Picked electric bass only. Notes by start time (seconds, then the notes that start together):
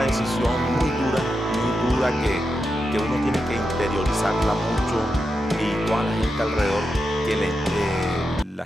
Already playing: A1
0.45 E1
0.81 D2
1.17 A1
1.90 D2
2.25 E1
2.61 D2
3.33 E1
4.06 A1
4.78 E1
5.14 D2
5.50 A1
6.23 D2
6.58 E1
6.94 D2
7.65 E1
8.39 A1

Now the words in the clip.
decisión muy dura, muy dura que, que uno tiene que interiorizarla mucho y toda la gente alrededor, que le, eh, la